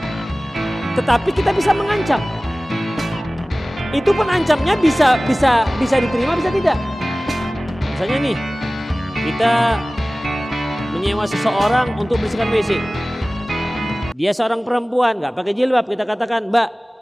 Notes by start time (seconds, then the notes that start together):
Already playing: C#4 E5
0.02 A1 A2 E3 A3, floor tom
0.27 C#2 A2 E3 C#5, kick
0.54 A1 A2 E3 A3 C#4 E4 C#5, floor tom
0.82 F#2 A2 E3 A3 C#4 E4
0.97 floor tom
1.10 A1 A2 E3, kick
1.34 A1 A2 E3 A3 B4, kick, floor tom
1.61 A1 A2 E3 A3 C#4 E4, floor tom
1.88 A1 A2 E3 A3 C#4 E4 A4
2.14 A1 A2 E3 B4, floor tom
2.42 E2 A2 E3 C#5, kick
2.69 A2 E3 A3 C#4 E4, floor tom, mid tom
2.97 A1 A2 E3 A3 C#4 E4, snare, mid tom
3.11 floor tom
3.25 E1 A2 E3
3.38 mid tom
3.50 F1 F3 A3 C4, kick, floor tom
3.77 F1 F3 A3 C4 F4, floor tom
4.05 F1 F3 A3 C4 F4 C5
4.31 F1 F3 A3 C4 B4, floor tom
4.56 A1 F3 A3 C5, kick
4.84 F1 F3 A3 C4 F4 C5, floor tom
5.10 D2 F3 A3 C4 E5
5.14 F4
5.26 floor tom
5.39 F1 F3 A3, kick
5.64 F1 F3 A3 C4 D5, kick, floor tom
5.91 F1 F3 A3 C4 F4 C5, floor tom
6.20 F1 F3 A3 C4 F4
6.46 F1 F3 A3, floor tom
6.74 C2 F3 A3, kick
7.00 F2 F3 A3 C4 F4, floor tom, mid tom
7.27 F1 F3 A3 C4 F4, snare, mid tom
7.42 floor tom
7.55 F1 F3 A3
7.68 mid tom
7.81 D2 D3 A3 D4, kick, floor tom
8.08 D2 D3 A3 D4 F#4 D5, floor tom
8.34 D2 D3 A3 D4 F#4 F#5
8.61 D2 D3 A3 D4, floor tom
8.88 F#2 D3 A3 D5, kick
9.14 D2 D3 A3 D4 F#4 D5, floor tom
9.43 B2 D3 A3 D4 F#4
9.58 floor tom
9.70 D2 D3 A3, kick
9.94 D3 C#5, floor tom
9.98 D2 A3 D4, kick
10.24 D2 D3 A3 D4 F#4, floor tom
10.49 D2 D3 A3 D4 F#4 B4
10.76 D2 D3 A3 C#5, floor tom
11.04 A2 D3 A3 D5, kick
11.31 D3 A3 D4 F#4, floor tom, mid tom
11.60 D2 D3 A3 D4 F#4, snare, mid tom
11.73 floor tom
11.86 D#2 D3 A3
12.00 mid tom
12.14 E1 E3 G#3 B3, kick, floor tom
12.39 E1 E3 G#3 B3 G#4 C#5, floor tom
12.65 E1 E3 G#3 B3 E5
12.70 G#4
12.94 E1 E3 G#3 B3, floor tom
13.21 G#1 E3 G#3 C#5, kick
13.48 E1 E3 G#3 B3 G#4 B4, floor tom
13.75 D2 E3 G#3 B3 G#4 B4
13.89 floor tom
14.02 E1 E3 G#3 C#5, kick